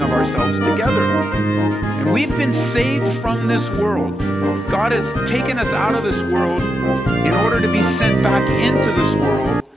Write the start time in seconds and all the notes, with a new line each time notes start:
Already playing: D#2 G#4 C5 D#5
0.14 D#3 C4 D#4 G#4
0.37 G2 A#4 D#5, concert bass drum, snare, crash
0.61 D#3 A#3 D#4 A#4 D5, snare
0.74 snare
0.85 G2 C5, concert bass drum, snare
1.09 D#3 A#3 D#4 A#4
1.21 A#4, snare
1.32 G#2 F4 C5, concert bass drum, snare
1.57 F3 D#4 G#4, snare
1.70 A#4, snare
1.81 G#2 G#4, concert bass drum, snare
2.05 F3 D#4 G#4 C5
2.29 A#2 G4 A#4 D#5, concert bass drum, snare
2.52 G3 A#3 D#4 G4, snare
2.66 snare
2.76 A#2, concert bass drum, snare
3.00 G3 A#3 D#4 G4
3.13 snare
3.24 A#2 A#4 D5, concert bass drum, snare
3.48 A#3 D4 F4
3.72 F2, concert bass drum, snare
3.94 A#3 D4 F4
4.18 G2 G4 A#4 D5, concert bass drum, snare, crash
4.42 A#3 D4 G4 C5, snare
4.56 snare
4.66 D2 A#4 D5, concert bass drum, snare
4.90 A#3 D4 G4
5.04 snare
5.13 C2 A#4 C5 D#5, concert bass drum, snare
5.37 A#3 C4 G4 D5, snare
5.51 snare
5.62 G1 A#4 C5, concert bass drum, snare
5.85 A#3 C4 G4 A#4
6.10 F2 G#4 C5, concert bass drum, snare
6.33 G#3 C4 F4 D5, snare
6.46 snare
6.57 C2 G#4 C5, concert bass drum, snare
6.82 G#3 C4 F4 G4
6.94 snare
7.06 A#1 F4 D5 F5, concert bass drum, snare
7.30 F3 A#3 D4 F4 D#5, snare
7.42 snare
7.53 F2 F4 D5, concert bass drum, snare
7.76 F3 A#3 D4 F4 F5
7.99 C2 G3 D#4 G4 D5 D#5, concert bass drum, snare, crash
8.24 G3 C4 D#4 C5, snare
8.37 snare
8.49 G1, concert bass drum, snare
8.72 G3 C4 D#4 A#4
8.85 snare
8.96 G#1 G#3 D#4 G#4 C5 D#5, concert bass drum, snare
9.20 G#3 C4 D#4 G4, snare
9.34 snare
9.43 A#1 A#3 D4 G#4 A#4 D5, concert bass drum, snare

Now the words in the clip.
of ourselves together. And we've been saved from this world. God has taken us out of this world in order to be sent back into this world.